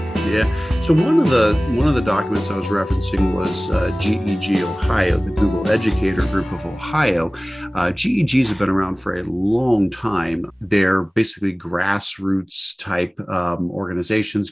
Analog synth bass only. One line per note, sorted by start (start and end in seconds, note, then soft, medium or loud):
0.00 0.10 E2 loud
0.15 0.38 E2 loud
0.43 0.65 E2 medium
0.70 0.93 E2 loud
0.98 1.27 E3 loud
1.25 1.48 E2 loud
1.53 1.75 E2 loud
1.80 2.03 F#2 loud
2.07 2.30 F#2 medium
2.35 2.57 F#2 loud
2.62 2.85 F#2 medium
2.90 3.13 F#2 loud
3.17 3.40 F#3 medium
3.44 3.67 F#2 medium
3.73 3.95 F#2 medium
4.00 4.22 F#2 loud
4.27 4.49 F#2 medium
4.54 4.77 F#2 loud
4.82 5.04 F#2 medium
5.10 5.32 F#2 loud
5.37 5.66 F#3 loud
5.64 5.87 F#2 loud
5.92 6.14 F#2 medium
6.19 10.80 B1 loud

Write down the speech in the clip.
Yeah. So one of the one of the documents I was referencing was uh, GEG Ohio, the Google Educator Group of Ohio. Uh, GEGs have been around for a long time. They're basically grassroots type um, organizations.